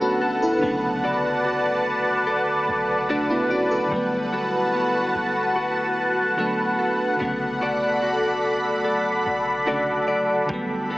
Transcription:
Already playing: G1 D3 F#3 G3 A3 B3 D4 F#4 A4 B4 F#5 A5
0.01 C#4 F#4
0.22 A4
0.42 E4 A4
0.59 D3 F#3 B3 D5 A5
0.63 B1 C#3 A3
1.04 F#4 A4 D5
1.45 F#4
2.27 A4
2.69 B1
3.09 A3 D4 F#4 A4 D5
3.30 B3 E4
3.50 C#4 F#4 D5
3.71 E4 A4
3.88 G1 D3 F#3 G3 F#4 F#5 A5
3.93 A3 B3
4.32 B3 F#4 A4
4.74 B3
5.15 G1
5.56 F#4
6.36 D3 F#3 A3 B3 D4 F#4 A4
6.79 A4
7.16 D3 F#3 B3 A4 B5
7.21 B1 C#3 A3 D5
7.61 F#4 A4 D5
8.02 F#4
8.85 D2 A4
9.26 B1
9.65 C#3 D3 F#3 A3 F#4 A4 D5
10.08 D5
10.46 G1 D3 F#3 G3 F#5 A5 B5, kick
10.51 A3 B3
10.90 B3 F#4 A4

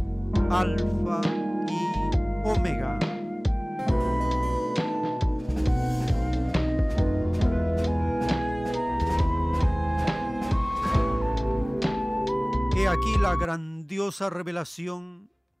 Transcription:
Already playing: F#1 E3 G#3 A#3 C#4 E4 F#4 A#4
0.33 F1 D#3 G3 G#3 D#4 F4, kick, closed hi-hat
0.39 A#4
0.78 closed hi-hat
1.23 G#5, finger snap, snare, closed hi-hat
1.68 A#5, closed hi-hat
1.94 G1, closed hi-hat
2.12 F5, kick, closed hi-hat
2.54 kick, closed hi-hat
3.01 finger snap, snare, closed hi-hat
3.45 G5, kick, closed hi-hat
3.86 B1 B2 A3 C4 D#4 F#4 B4 B5, kick, closed hi-hat
3.92 B4
4.31 closed hi-hat
4.76 A5, finger snap, snare, closed hi-hat
5.04 snare
5.21 kick, closed hi-hat
5.48 C2
5.65 B2 C4 F#5, kick, closed hi-hat
6.08 B1 F5, kick, closed hi-hat
6.33 closed hi-hat
6.54 B1 D#5, finger snap, snare, closed hi-hat
6.79 kick
6.96 F#2 A3 C4 D#4 F#4 B4, kick, closed hi-hat
7.25 F2
7.37 G#3 D#5
7.41 E2 B2 G#3 B3 E4 A#4 E5, kick, closed hi-hat
7.52 B4
7.84 G#5, closed hi-hat
8.29 finger snap, snare, closed hi-hat
8.74 A#5, closed hi-hat
9.00 D#2, closed hi-hat
9.18 B5, kick, closed hi-hat
9.61 G#5, kick, closed hi-hat
10.07 finger snap, snare, closed hi-hat
10.51 C#6, kick, closed hi-hat
10.92 A1 C#3 A3 B3 C#4 E4 G4, kick, closed hi-hat
10.97 B4
11.22 A5
11.37 closed hi-hat
11.82 A5, finger snap, snare, closed hi-hat
12.27 B5, closed hi-hat
12.53 B1, closed hi-hat
12.71 C#6, kick, closed hi-hat
13.14 kick, closed hi-hat

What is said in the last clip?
Alfa y Omega. He aquí la grandiosa revelación